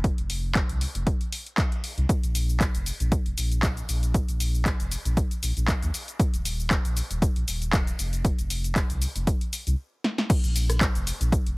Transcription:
0.00 0.11 F1 loud
0.04 kick loud
0.04 closed hi-hat medium
0.18 0.62 F1 loud
0.18 closed hi-hat soft
0.30 open hi-hat loud
0.55 kick loud
0.55 clap loud
0.55 closed hi-hat medium
0.69 0.86 C2 medium
0.69 closed hi-hat soft
0.81 open hi-hat medium
0.95 1.11 F1 loud
0.95 closed hi-hat soft
1.07 kick loud
1.07 closed hi-hat medium
1.21 closed hi-hat soft
1.32 open hi-hat loud
1.46 closed hi-hat soft
1.58 kick loud
1.58 clap loud
1.58 closed hi-hat medium
1.72 closed hi-hat soft
1.84 open hi-hat medium
1.97 2.05 C2 medium
1.97 closed hi-hat soft
2.09 kick loud
2.09 closed hi-hat medium
2.09 shaker soft
2.23 2.67 A#1 loud
2.23 closed hi-hat soft
2.23 shaker soft
2.35 open hi-hat loud
2.35 shaker medium
2.49 shaker soft
2.61 kick loud
2.61 clap loud
2.61 closed hi-hat medium
2.61 shaker soft
2.75 2.91 F1 medium
2.75 closed hi-hat soft
2.75 shaker soft
2.86 open hi-hat medium
2.86 shaker medium
3.00 3.16 A#1 loud
3.00 closed hi-hat soft
3.00 shaker soft
3.12 kick loud
3.12 closed hi-hat medium
3.12 shaker soft
3.26 3.33 F1 medium
3.26 closed hi-hat soft
3.37 3.82 A#1 medium
3.37 open hi-hat loud
3.37 shaker medium
3.51 closed hi-hat soft
3.51 shaker soft
3.63 kick loud
3.63 clap loud
3.63 closed hi-hat medium
3.63 shaker soft
3.77 closed hi-hat soft
3.77 shaker soft
3.89 4.21 A#1 loud
3.89 open hi-hat medium
3.89 shaker medium
4.03 closed hi-hat soft
4.03 shaker soft
4.14 kick loud
4.14 closed hi-hat medium
4.14 shaker soft
4.28 4.72 A#1 loud
4.28 closed hi-hat soft
4.28 shaker soft
4.40 open hi-hat loud
4.40 shaker medium
4.55 shaker soft
4.66 kick loud
4.66 clap loud
4.66 closed hi-hat medium
4.66 shaker soft
4.79 4.96 F1 medium
4.79 closed hi-hat soft
4.79 shaker soft
4.91 open hi-hat medium
4.91 shaker medium
5.05 5.21 A#1 loud
5.05 closed hi-hat medium
5.05 shaker soft
5.17 kick loud
5.17 closed hi-hat medium
5.17 shaker soft
5.31 closed hi-hat soft
5.31 shaker soft
5.43 5.52 A#1 loud
5.43 open hi-hat loud
5.43 shaker medium
5.57 5.73 A#1 loud
5.57 closed hi-hat soft
5.57 shaker soft
5.68 kick loud
5.68 clap loud
5.68 closed hi-hat medium
5.68 shaker soft
5.82 5.90 D#2 medium
5.82 closed hi-hat soft
5.82 shaker soft
5.94 open hi-hat medium
5.94 shaker medium
6.08 closed hi-hat soft
6.08 shaker soft
6.20 kick loud
6.20 closed hi-hat medium
6.20 shaker soft
6.34 6.77 D#1 loud
6.34 closed hi-hat soft
6.34 shaker soft
6.45 open hi-hat loud
6.45 shaker medium
6.60 shaker soft
6.71 kick loud
6.71 clap loud
6.71 closed hi-hat medium
6.71 shaker soft
6.85 7.01 A#1 medium
6.85 closed hi-hat medium
6.85 shaker soft
6.97 open hi-hat medium
6.97 shaker medium
7.11 7.27 D#1 loud
7.11 closed hi-hat medium
7.11 shaker soft
7.22 kick loud
7.22 closed hi-hat medium
7.22 shaker soft
7.36 7.44 A#1 medium
7.36 closed hi-hat soft
7.48 7.93 D#1 medium
7.48 open hi-hat loud
7.48 shaker medium
7.62 closed hi-hat soft
7.62 shaker soft
7.73 kick loud
7.73 clap loud
7.73 closed hi-hat medium
7.73 shaker soft
7.87 closed hi-hat soft
7.87 shaker soft
7.99 8.31 F1 loud
7.99 open hi-hat medium
7.99 shaker medium
8.13 closed hi-hat soft
8.13 shaker soft
8.25 kick loud
8.25 closed hi-hat medium
8.25 shaker soft
8.39 8.82 F1 loud
8.39 closed hi-hat soft
8.39 shaker soft
8.50 open hi-hat loud
8.50 shaker medium
8.64 closed hi-hat soft
8.64 shaker soft
8.76 kick loud
8.76 clap loud
8.76 closed hi-hat medium
8.76 shaker soft
8.90 9.06 C2 medium
8.90 closed hi-hat medium
8.90 shaker soft
9.02 open hi-hat medium
9.02 shaker medium
9.15 9.32 F1 loud
9.15 closed hi-hat medium
9.15 shaker soft
9.27 kick loud
9.27 closed hi-hat medium
9.27 shaker soft
9.41 closed hi-hat soft
9.53 open hi-hat loud
9.53 shaker medium
9.67 9.75 C2 medium
9.67 closed hi-hat soft
9.67 shaker soft
10.04 snare medium
10.18 snare medium
10.30 kick loud
10.30 closed hi-hat medium
10.30 crash loud
10.30 shaker soft
10.44 10.88 A#1 loud
10.44 closed hi-hat soft
10.44 shaker soft
10.56 open hi-hat loud
10.56 shaker medium
10.70 cross-stick medium
10.70 closed hi-hat medium
10.70 shaker soft
10.81 kick loud
10.81 clap loud
10.81 closed hi-hat medium
10.81 shaker soft
10.95 11.11 F1 medium
10.95 closed hi-hat soft
10.95 shaker soft
11.07 open hi-hat medium
11.07 shaker medium
11.21 11.37 A#1 loud
11.21 closed hi-hat medium
11.21 shaker soft
11.32 kick loud
11.32 closed hi-hat medium
11.32 shaker soft
11.46 11.54 F1 medium
11.46 closed hi-hat soft

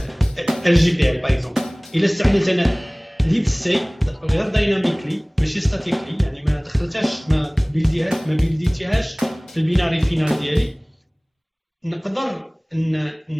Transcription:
0.08 snare soft
0.21 kick medium
0.21 closed hi-hat medium
0.21 tambourine medium
0.48 snare loud
0.48 clap medium
0.48 closed hi-hat medium
0.48 tambourine medium
0.62 snare soft
0.74 kick medium
0.74 closed hi-hat medium
0.74 tambourine medium
0.89 closed hi-hat medium
1.02 kick loud
1.02 closed hi-hat loud
1.02 tambourine soft
1.29 kick medium
1.29 closed hi-hat medium
1.43 closed hi-hat medium
1.56 snare loud
1.56 clap medium
1.56 closed hi-hat medium
1.56 tambourine medium
1.83 closed hi-hat medium
1.83 tambourine medium
2.24 kick loud
2.24 snare loud
2.24 crash medium
2.65 kick loud
2.65 snare loud
2.65 crash medium
3.20 kick medium
3.20 closed hi-hat medium
3.46 kick medium
3.46 closed hi-hat medium
3.61 snare soft
3.74 snare loud
3.74 closed hi-hat medium
4.01 kick medium
4.01 closed hi-hat medium
4.29 kick medium
4.29 closed hi-hat medium
4.43 snare soft
4.56 kick medium
4.56 closed hi-hat medium
4.84 snare loud
4.84 closed hi-hat medium
4.98 snare soft
5.10 closed hi-hat medium
5.38 kick medium
5.38 closed hi-hat medium
5.64 kick medium
5.64 closed hi-hat medium
5.79 snare soft
5.91 snare loud
5.91 closed hi-hat medium
6.19 kick medium
6.19 closed hi-hat medium
6.47 kick medium
6.47 closed hi-hat medium
6.75 kick medium
6.75 closed hi-hat medium
7.03 snare loud
7.03 closed hi-hat medium
7.30 kick medium
7.30 closed hi-hat medium
7.44 closed hi-hat medium
7.57 kick medium
7.57 closed hi-hat medium
7.57 tambourine soft
7.84 kick medium
7.84 closed hi-hat medium
7.84 tambourine soft
7.98 snare soft
7.98 closed hi-hat soft
8.11 snare loud
8.11 clap medium
8.11 closed hi-hat medium
8.11 tambourine medium
8.39 kick medium
8.39 closed hi-hat medium
8.39 tambourine soft
8.64 kick medium
8.64 closed hi-hat medium
8.64 tambourine soft
8.93 kick medium
8.93 closed hi-hat medium
8.93 tambourine medium
9.19 snare loud
9.19 clap medium
9.19 closed hi-hat medium
9.19 tambourine medium
9.48 closed hi-hat medium
9.48 tambourine soft
9.74 kick medium
9.74 closed hi-hat medium
9.74 tambourine soft
10.00 kick medium
10.00 closed hi-hat medium
10.00 tambourine soft
10.16 snare soft
10.16 closed hi-hat soft
10.28 snare loud
10.28 clap medium
10.28 closed hi-hat medium
10.28 tambourine medium
10.55 kick medium
10.55 closed hi-hat medium
10.55 tambourine soft

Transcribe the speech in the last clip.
LGPL par exemple إلا استعملت أنا libc غير dynamically ماشي statically يعني ما دخلتهاش ما بلديها ما بلديتيهاش في ال binary final ديالي. نقدر